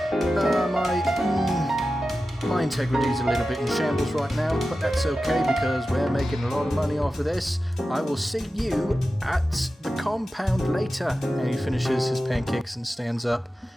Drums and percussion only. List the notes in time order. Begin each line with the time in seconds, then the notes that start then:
0.21 hi-hat pedal, ride
0.41 ride
0.52 ride
0.85 hi-hat pedal, ride
1.04 snare, ride
1.16 ride
1.47 hi-hat pedal, ride
1.78 ride
2.09 hi-hat pedal, ride
2.29 ride
2.41 ride
2.72 hi-hat pedal, ride
3.03 ride
3.35 hi-hat pedal, ride
3.55 ride
3.67 ride
3.98 hi-hat pedal, ride
4.18 ride
4.30 snare, ride
4.50 kick, ride
4.61 hi-hat pedal, ride
4.81 ride
4.93 ride
5.24 hi-hat pedal, ride
5.44 ride
5.56 ride
5.87 hi-hat pedal, mid tom
6.07 floor tom
6.19 kick, crash
6.50 closed hi-hat
6.70 closed hi-hat
6.82 closed hi-hat
7.14 closed hi-hat
7.33 closed hi-hat
7.45 closed hi-hat
7.76 closed hi-hat
7.95 closed hi-hat
8.07 closed hi-hat
8.38 closed hi-hat
8.58 closed hi-hat
8.70 closed hi-hat
9.01 closed hi-hat
9.20 closed hi-hat
9.32 closed hi-hat
9.64 closed hi-hat
9.83 closed hi-hat
9.96 closed hi-hat
10.27 closed hi-hat
10.47 closed hi-hat
10.59 closed hi-hat
10.90 closed hi-hat
11.09 closed hi-hat
11.21 closed hi-hat
11.52 closed hi-hat
11.84 closed hi-hat
12.15 closed hi-hat
12.47 closed hi-hat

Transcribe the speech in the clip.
uh, my, mm, my integrity's a little bit in shambles right now, but that's okay because we're making a lot of money off of this. I will see you at the compound later. And he finishes his pancakes and stands up